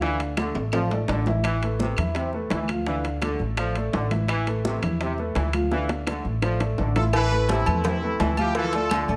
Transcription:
Already playing: D2
0.01 D3 E3 D4 F5, high bongo, high conga
0.20 high bongo, high conga, high timbale
0.37 D3 A3 A4 D5, high bongo, high conga, high timbale, low timbale, claves
0.55 A1, high bongo, high conga, high timbale
0.72 F3 A3 A4 D5, high bongo, high conga, high timbale, claves
0.91 A3 A4 D5, high bongo, high conga, low timbale
1.08 A1 D3, high bongo, low bongo, high conga, low timbale
1.26 E3 E4 E5, high conga, low timbale
1.44 E3, high bongo, high conga, high timbale, claves
1.62 A3 A4 B4, high bongo, high conga, high timbale
1.79 C3 A3 A4 B4, high bongo, high conga, low timbale
1.97 E2 E3 E4 E5, high bongo, high conga, low conga, high timbale, claves
2.15 C3, high bongo, high conga, high timbale
2.33 A3 A4 B4, high bongo, high conga
2.50 D2 E3, high bongo, low bongo, high conga, high timbale, low timbale
2.68 F3 F4 F5, high conga, high timbale, claves
2.87 D3 E3 D4 F5, high bongo, high conga
3.04 high bongo, high conga, high timbale
3.22 D3 A3 A4 D5, high bongo, high conga, high timbale, low timbale, claves
3.39 A1, high bongo, high conga
3.57 F3 A3 A4 D5, high bongo, high conga, high timbale, claves
3.75 A3 A4 D5, high bongo, high conga, high timbale
3.93 A1 D3, high bongo, low bongo, high conga, low timbale
4.11 E3 E4 E5, high conga, high timbale
4.28 E3, high bongo, high conga, high timbale, claves
4.47 A3 A4 B4, high bongo, high conga, high timbale
4.65 C3 A3 A4 B4, high bongo, high conga, low timbale
4.82 E2 E3 E4 E5, high bongo, high conga, low conga, high timbale, claves
5.01 C3, high bongo, high timbale
5.18 A3 A4 B4, high bongo, high conga
5.35 D2 E3, high bongo, low bongo, high conga, high timbale, low timbale
5.53 F3 F4 F5, high conga, high timbale, claves
5.71 D3 E3 D4 F5, high bongo, high conga
5.89 high bongo, high conga, high timbale
6.07 D3 A3 A4 D5, low bongo, high conga, high timbale, low timbale, claves
6.25 A1, high conga
6.42 F3 A3 A4 D5, low bongo, high conga, high timbale, claves
6.60 A3 A4 D5, low bongo, high conga, high timbale
6.78 A1 D3, low bongo, high conga, low timbale
6.96 E3 E4 F4 A4 E5, low bongo, high conga, high timbale
7.13 E3 E4 B4, cowbell, low agogo, claves
7.31 A3 A4 B4, high conga
7.49 C3 C4 E4, cowbell, high conga, low timbale, low agogo
7.66 E2 A3 A4 B4, high conga, low conga, low agogo, claves
7.84 C3 C4 E4, cowbell, high conga, low conga, low agogo
8.03 A3 A4 B4, high conga
8.20 D2 E3, cowbell, high conga, low timbale, low agogo
8.37 F3 E4 F4 G4 F5, high conga, low agogo, claves
8.55 E3 F3 F4 A4 F5, cowbell
8.73 A3 F4 A4 D5, cowbell, high conga, low agogo
8.90 D3, cowbell, high conga, low timbale, low agogo, claves
9.08 A1 A3 A4 D5, high conga, low agogo

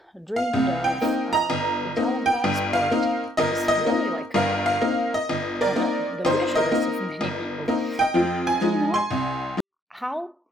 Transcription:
0.36 F5
0.53 C2 C3
0.84 G5
1.02 A#3 C4 D#4
1.33 D#5 A#5
1.50 G1
1.97 A#3 C4 D#4
2.26 G5
2.44 G1 G2
2.73 F5
2.91 A#3 C4 D#4
3.37 G1 A#4 D#5
3.68 D#5
3.86 A#3 C4 D#4
4.34 G1 G2 A#4 F5
4.66 F5
4.81 A#3 C4 D#4
5.14 D#5
5.29 G1
5.61 A#4 D5
5.76 A#3 C4 D#4
6.25 G1 D#4 C5
6.55 A#4 D#5
6.72 A#3 C4 D#4
7.21 G1
7.68 A#3 C4 D#4
7.99 D#5 G5
8.14 F2 F3
8.47 G#5
8.61 F3 G#3 D#4
8.94 G#5 C6
9.10 C2 C3
9.57 F3

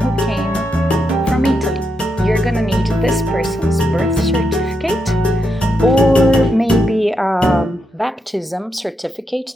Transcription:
Already playing: A1
0.01 G3 G4 G5, cowbell, maracas
0.18 A4 C#5, cowbell, high conga, low agogo, claves, maracas
0.37 C#4 C#5 E5, high conga, low agogo, maracas
0.55 cowbell, high conga, low timbale, low agogo, maracas
0.72 E2 C#4 C#5 E5, cowbell, maracas
0.91 cowbell, high bongo, high conga, low conga, low agogo, claves, maracas
1.09 G3 G4 G5, high conga, high timbale, low agogo, maracas
1.27 D2 G3 G4 G5, cowbell, low bongo, high conga, maracas
1.45 cowbell, low bongo, low timbale, low agogo, claves, maracas
1.63 F#3 F#4 F#5, cowbell, high conga, low agogo, maracas
1.82 high conga, maracas
1.99 A3 A4 D5, cowbell, high conga, low timbale, low agogo, claves, maracas
2.17 A1 F#3 F#4 F#5, cowbell, high conga, maracas
2.35 cowbell, high conga, low agogo, maracas
2.54 A3 A4 D5, high conga, maracas
2.72 A1, cowbell, high conga, low timbale, low agogo, claves, maracas
2.90 E3 E4 E5, cowbell, maracas
3.08 cowbell, high conga, low agogo, claves, maracas
3.25 G3 G4 A4, high conga, low agogo, maracas
3.44 cowbell, high conga, low timbale, low agogo, maracas
3.62 E2 G3 G4 A4, cowbell, maracas
3.79 cowbell, high conga, low conga, low agogo, claves, maracas
3.98 E3 E4 E5, high conga, low conga, low agogo, maracas
4.16 D2 E3 E4 E5, cowbell, high conga, low timbale, maracas
4.34 cowbell, high conga, low agogo, claves, maracas
4.52 F#3 F#4 F#5, cowbell, low agogo, maracas
4.71 high conga, maracas
4.88 A3 A4 D5, cowbell, high conga, low timbale, low agogo, claves, maracas
5.07 A1 F#3 F#4 F#5, cowbell, maracas
5.25 cowbell, high conga, low agogo, maracas
5.43 A3 A4 D5, high conga, maracas
5.61 A1, cowbell, low timbale, low agogo, claves, maracas
5.79 E3 E4 E5, cowbell, high conga, maracas
5.97 A1 E4 G4 A4, cowbell, high conga, high timbale, claves, maracas
6.15 A1 E4 G4 A4, cowbell, high conga, high timbale, claves, maracas
6.33 A1 E4 G4 A4, cowbell, high conga, high timbale, claves, maracas
6.69 A1 E4 G4 A4, cowbell, high conga, high timbale, claves, maracas
7.42 D2 D3 A3 D4 F#4 A4 D5, low bongo, low conga, low timbale, claves, maracas

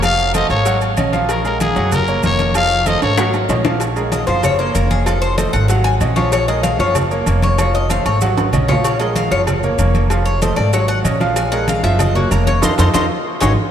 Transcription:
Already playing: F1
0.02 F3 F4 F5, cowbell, high conga, low agogo, maracas
0.19 high conga, maracas
0.34 A3 A4 C5 D#5, cowbell, high conga, low agogo, maracas
0.50 G#1 C#5, low agogo, maracas
0.65 F#3 F#4 F#5, cowbell, high conga, maracas
0.81 high conga, low agogo, maracas
0.97 A#1 C#4 C#5 D#5, cowbell, high conga, low agogo, maracas
1.13 F3 F4 F5, cowbell, high conga, maracas
1.29 A#4, cowbell, high conga, low agogo, maracas
1.44 G#3 G#4 A#4, high conga, low agogo, maracas
1.60 G#4, cowbell, high conga, low agogo, maracas
1.76 F#1 F#3 F#4 F#5, high conga, maracas
1.92 A#4, cowbell, high conga, low conga, low agogo, maracas
2.07 A#3 A#4 C#5, high conga, maracas
2.23 F1 A#3 A#4 C#5, cowbell, high conga, low timbale, low agogo, maracas
2.39 cowbell, high conga, low agogo, maracas
2.55 F3 F4 F5, cowbell, high conga, low agogo, maracas
2.70 high conga, maracas
2.86 A3 A4 C5 D#5, cowbell, high conga, low agogo, maracas
3.02 G#1 C#5, high timbale, low agogo, maracas
3.17 F#3 F#4 F#5, cowbell, high bongo, high conga, low timbale, maracas
3.33 high bongo, high conga, low timbale, low agogo, maracas
3.49 A#1 C#4 C#5 D#5, cowbell, low bongo, high conga, low timbale, low agogo, maracas
3.65 F3 F4 F5, cowbell, low bongo, high conga, low timbale, maracas
3.80 cowbell, high conga, low agogo, maracas
3.96 G#3 G#4 A#4, high conga, low agogo, maracas
4.12 D#5, cowbell, high conga, low agogo, maracas
4.27 F#1 F3 F4 C5 F5, high conga, maracas
4.43 C#5, cowbell, high conga, low conga, low agogo, maracas
4.59 A#3 A#4 C5 C#5, high conga, maracas
4.75 F1 A#3 A#4 C#5, cowbell, high conga, low agogo, maracas
4.90 G#4, cowbell, high conga, low agogo, maracas
5.06 F3 F4 A4 F5, cowbell, high conga, low agogo, maracas
5.22 C5, high conga, maracas
5.38 A3 A4 C5 D#5, cowbell, high conga, low agogo, maracas
5.53 G#1 F#5, low agogo, maracas
5.68 F#3 F#4 F5 F#5, cowbell, high conga, maracas
5.84 G#5, high conga, low agogo, maracas
6.01 A#1 C#4 C#5 D#5, cowbell, high conga, low agogo, maracas
6.16 F3 F4 C#5 F5, cowbell, high conga, maracas
6.32 C#5, cowbell, high conga, low agogo, maracas
6.48 G#3 G#4 A#4 D#5, high conga, low agogo, maracas
6.63 F5, cowbell, high conga, low agogo, maracas
6.79 F#1 F3 F4 C#5 F5, high conga, maracas
6.95 cowbell, high conga, low conga, low agogo, maracas
7.11 A#3 A#4 C#5, high conga, maracas
7.26 F1 A#3 A#4 C#5, cowbell, high conga, low agogo, maracas
7.42 C#5, cowbell, high conga, low agogo, maracas
7.58 F3 F4 C#5 F5, cowbell, high conga, low agogo, maracas
7.74 D#5, high conga, maracas
7.90 A3 A4 C5 F5, cowbell, high conga, low agogo, maracas
8.06 G#1 C#5, low agogo, maracas
8.21 F#3 F#4 F#5, cowbell, high conga, maracas
8.37 high conga, high timbale, low agogo, maracas
8.52 A#1 C#4 C#5 D#5, cowbell, low conga, low agogo, maracas
8.68 F3 F4 C#5 F5, cowbell, low conga, low timbale, maracas
8.84 C#5, cowbell, high conga, low agogo, maracas
8.99 G#3 G#4 A#4 D#5, high conga, low agogo, maracas
9.16 F5, cowbell, high conga, low agogo, maracas
9.31 F#1 F3 F4 C#5 F5, high conga, maracas
9.47 cowbell, high conga, low conga, low agogo, maracas
9.63 A#3 A#4 C#5, high conga, low conga, maracas
9.78 F1 A#3 A#4 C#5, cowbell, high conga, low agogo, maracas
9.94 cowbell, high conga, low agogo, maracas
10.10 F3 F4 F5, cowbell, high conga, low agogo, maracas
10.25 C#5, high conga, maracas
10.42 A3 A4 C5 D#5, cowbell, high conga, low agogo, maracas
10.56 G#1 D5, low agogo, maracas
10.73 F#3 F#4 C#5 F#5, cowbell, high conga, maracas
10.88 F#5, high conga, low agogo, maracas
11.04 A#1 C#4 C#5 D#5, cowbell, high conga, low agogo, maracas
11.20 F3 F4 F5, cowbell, high conga, maracas
11.36 G#5, cowbell, high conga, low agogo, maracas
11.52 G#3 G#4 A#4 F#5, high conga, low agogo, maracas
11.68 F5, cowbell, high conga, low agogo, maracas
11.83 F#1 F3 F4 E5 F5, maracas
11.99 D#5, cowbell, high conga, low conga, low agogo, maracas
12.15 A#3 F#4 A#4 C#5, high conga, low conga, maracas
12.31 F1 A#3 A#4 C#5, cowbell, high conga, low agogo, maracas
12.47 C#5, cowbell, high conga, low agogo, maracas
12.62 F2 D#4 F4 A4 C5 D#5 F5, cowbell, high conga, high timbale, maracas
12.78 F2 D#4 F4 A4 C5 D#5 F5, cowbell, high conga, high timbale, maracas
12.93 F2 D#4 F4 A4 C5 D#5 F5, cowbell, high conga, high timbale, maracas
13.40 G#1 D#4 F#4 G#4 C#5 D#5, cowbell, high conga, high timbale, maracas

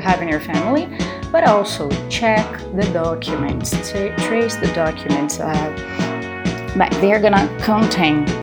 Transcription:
Already playing: F#3 A3 C#4 E4
0.08 F#1 C#4 E4 F#4 A4 C#5, kick, snare, closed hi-hat
0.31 kick, snare, closed hi-hat
0.43 F#1
0.53 A1 C#4 E4 F#4 A4 C#5 E5, snare, closed hi-hat
0.77 F#1, closed hi-hat
0.99 F#2 C#4 E4 F#4 A4 C5, kick, snare, closed hi-hat
1.07 C#5
1.23 F#1, kick, closed hi-hat
1.44 E4 A4 C#5 D#5 F#5, snare, closed hi-hat
1.68 A1 C#5 E5, closed hi-hat
1.80 C2
1.90 B1 F#3 B3 E4 F#4 A4 B4, kick, snare, closed hi-hat
2.14 kick, snare, closed hi-hat
2.25 B1
2.36 D#2 E4 A4 B4 D#5 F#5, snare, closed hi-hat
2.59 C#2 G#4 B4, closed hi-hat
2.81 B1 F#3 B3 D#4 F#4 A4 B4 D#5, kick, snare, closed hi-hat
3.04 A1, kick, closed hi-hat
3.27 C#2 D#4 G#4 A4 B4, snare
3.38 high tom
3.49 B1 F#4 A4, mid tom
3.61 floor tom
3.72 E2 E3 G#3 B3 D#4 G#4 B4, kick, snare, closed hi-hat
3.95 kick, snare, closed hi-hat
4.06 E2
4.16 E3 B3 D#4 G#4 B4, snare, closed hi-hat
4.29 muted fingered electric bass stroke
4.40 G#2, closed hi-hat
4.63 E2 E3 B3 D#4 G#4 B4, kick, snare, closed hi-hat
4.86 F#2, kick, closed hi-hat
5.08 B3 D#4 E4 G#4 A#4 B4, snare, closed hi-hat
5.15 B4
5.32 E2, closed hi-hat
5.44 G2
5.53 F#2 E3 A#3 C#4 E4 F#4 G#4, kick, snare, closed hi-hat
5.60 A#4
5.77 kick, snare, closed hi-hat
5.89 F#2
5.99 A#2 A#3 C#4 E4 F#4 A#4, snare, closed hi-hat
6.22 F#2, closed hi-hat
6.45 A#2 A#3 C#4 E4 F#4 A#4, kick, snare, closed hi-hat
6.68 C#2, kick, closed hi-hat
6.91 A#3 C#4 E4 F#4 A#4, snare, closed hi-hat
7.14 E2, closed hi-hat
7.25 C2
7.36 B1 D#3 A3 B3 D#4 F#4 A4, kick, snare, closed hi-hat
7.59 kick, snare, closed hi-hat
7.71 B1
7.82 D#2 A3 B3 D#4 F#4 A4 B4, snare, closed hi-hat
8.04 B1, closed hi-hat
8.27 B2 A3 B3 D#4 F#4 A4, kick, snare, closed hi-hat

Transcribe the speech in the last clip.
have in your family, but also check the documents, t- trace the documents. Uh, but they're gonna contain